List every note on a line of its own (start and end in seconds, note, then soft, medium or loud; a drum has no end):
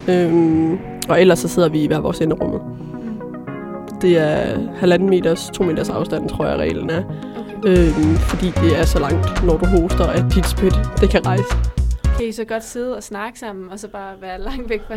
0.00 1.31 C#3 medium
0.00 3.43 F#3 medium
0.00 1.29 A#3 medium
0.00 1.31 A#3 medium
0.00 1.29 C#4 medium
0.00 1.29 F#4 medium
0.00 3.43 F#4 medium
0.00 1.29 A#4 medium
0.00 0.83 F5 medium
0.00 downlifter medium
0.12 0.20 F#4 medium
0.26 0.34 A#3 medium
0.39 0.47 C#3 medium
0.53 0.61 F#2 medium
0.66 0.74 C#3 medium
0.79 0.87 A#3 medium
0.79 2.36 F#5 loud
0.93 1.01 F#4 medium
1.06 1.14 F#5 medium
1.20 1.28 C#6 medium
1.33 1.41 B2 medium
1.33 3.45 D#3 medium
1.33 3.43 B3 medium
1.33 3.45 B3 medium
1.33 3.43 D#4 medium
1.33 3.44 F#4 medium
1.33 3.44 B4 medium
1.60 1.68 B3 medium
1.73 1.81 F#4 medium
1.87 1.95 B4 medium
2.00 2.08 D#5 medium
2.13 2.21 B4 medium
2.27 2.35 F#4 medium
2.40 2.48 B3 medium
2.40 3.17 D#5 medium
2.54 2.62 D#3 medium
2.67 2.75 B2 medium
2.80 2.88 D#3 medium
2.94 3.02 B3 medium
3.07 3.15 F#4 medium
3.21 3.29 B4 medium
3.34 3.42 D#5 medium
3.47 3.55 C#3 medium
3.47 5.60 F3 medium
3.47 5.57 G#3 medium
3.47 5.60 G#3 medium
3.47 5.58 C#4 medium
3.47 5.60 C#4 medium
3.47 5.58 F4 medium
3.47 7.72 G#4 medium
3.47 5.58 G#4 medium
3.74 3.82 C#4 medium
3.88 3.96 G#4 medium
4.01 4.09 C#5 medium
4.14 4.22 F5 medium
4.28 4.36 C#5 medium
4.41 4.49 G#4 medium
4.55 4.63 C#4 medium
4.68 4.76 F3 medium
4.81 4.89 C#3 medium
4.95 5.03 F3 medium
5.08 5.16 C#4 medium
5.21 5.29 G#4 medium
5.35 5.43 C#5 medium
5.48 5.56 F5 medium
5.61 5.70 G#2 medium
5.61 7.74 D#3 medium
5.61 7.72 G#3 medium
5.61 7.74 G#3 medium
5.61 7.72 C4 medium
5.61 7.74 C4 medium
5.61 7.72 D#4 medium
5.61 7.72 G#4 medium
5.89 5.97 C4 medium
6.02 6.10 G#4 medium
6.15 6.23 G#5 medium
6.29 6.37 D#6 medium
6.42 6.50 G#5 medium
6.55 6.63 G#4 medium
6.69 6.77 C4 medium
6.82 6.90 D#3 medium
6.96 7.04 G#2 medium
7.09 7.17 D#3 medium
7.22 7.30 C4 medium
7.36 7.44 G#4 medium
7.49 7.57 G#5 medium
7.63 7.71 D#6 medium
7.76 7.93 F#1 loud
7.76 8.37 F#3 medium
7.76 8.37 A#3 medium
7.76 8.37 C#4 medium
7.76 8.37 F#4 medium
7.76 7.99 A#4 loud
7.76 8.37 A#4 medium
7.76 kick loud
7.76 closed hi-hat loud
7.76 crash loud
7.76 downlifter medium
7.90 closed hi-hat medium
8.03 8.31 F#2 loud
8.03 closed hi-hat medium
8.16 8.27 D#5 medium
8.16 kick medium
8.16 closed hi-hat medium
8.29 8.47 F#1 loud
8.29 clap loud
8.29 closed hi-hat loud
8.43 closed hi-hat medium
8.56 8.74 F#2 loud
8.56 8.87 F#3 medium
8.56 8.87 A#3 medium
8.56 8.87 C#4 medium
8.56 8.87 F#4 medium
8.56 8.87 A#4 medium
8.56 8.79 C#5 medium
8.56 closed hi-hat medium
8.70 closed hi-hat medium
8.83 9.01 F#1 loud
8.83 8.94 C#5 medium
8.83 kick loud
8.83 closed hi-hat loud
8.96 9.68 F#3 medium
8.96 9.68 A#3 medium
8.96 9.68 C#4 medium
8.96 9.68 F#4 medium
8.96 9.68 A#4 medium
8.96 closed hi-hat soft
9.10 9.27 F#2 loud
9.10 closed hi-hat medium
9.23 9.34 D#5 medium
9.23 closed hi-hat medium
9.36 9.54 F#1 loud
9.36 clap loud
9.36 closed hi-hat medium
9.50 closed hi-hat medium
9.63 9.81 G#1 loud
9.63 9.75 F5 medium
9.63 open hi-hat medium
9.77 closed hi-hat medium
9.90 10.08 B1 loud
9.90 10.21 F#3 medium
9.90 10.21 B3 medium
9.90 10.21 D#4 medium
9.90 10.21 F#4 medium
9.90 10.21 B4 medium
9.90 10.13 D#5 loud
9.90 closed hi-hat loud
10.04 closed hi-hat medium
10.17 10.34 B2 loud
10.17 closed hi-hat medium
10.30 10.51 F#3 medium
10.30 10.51 B3 medium
10.30 10.51 D#4 medium
10.30 10.51 F#4 medium
10.30 10.51 B4 medium
10.30 10.42 F5 medium
10.30 kick loud
10.30 closed hi-hat medium
10.43 10.61 B1 loud
10.43 clap loud
10.43 closed hi-hat loud
10.57 11.39 F#3 medium
10.57 11.39 B3 medium
10.57 11.39 D#4 medium
10.57 11.39 F#4 medium
10.57 11.39 B4 medium
10.57 closed hi-hat medium
10.70 10.88 B2 loud
10.70 10.93 D#5 loud
10.70 kick loud
10.70 closed hi-hat medium
10.84 closed hi-hat medium
10.97 11.15 B1 loud
10.97 11.09 D#5 medium
10.97 kick loud
10.97 closed hi-hat loud
11.11 closed hi-hat medium
11.24 11.42 B2 loud
11.24 closed hi-hat medium
11.38 11.49 B4 medium
11.38 closed hi-hat medium
11.51 11.68 A#1 loud
11.51 clap loud
11.51 closed hi-hat medium
11.64 closed hi-hat medium
11.78 11.95 B1 medium
11.78 kick medium
11.78 open hi-hat medium
11.91 closed hi-hat medium
12.04 12.20 C#2 loud
12.04 12.20 G#3 medium
12.04 12.20 C#4 medium
12.04 12.20 F4 medium
12.04 12.20 G#4 medium
12.04 12.20 C#5 loud
12.04 12.20 C#5 medium
12.04 kick loud
12.04 closed hi-hat loud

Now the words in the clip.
Øhm, og ellers så sidder vi i hver vores enderummet. Mm. Det er halvanden meters, to meters afstand, tror jeg reglen er. Okay. Øhm, fordi det er så langt, når du hoster, at dit spyt, det kan rejse. Kan I så godt sidde og snakke sammen, og så bare være langt væk fra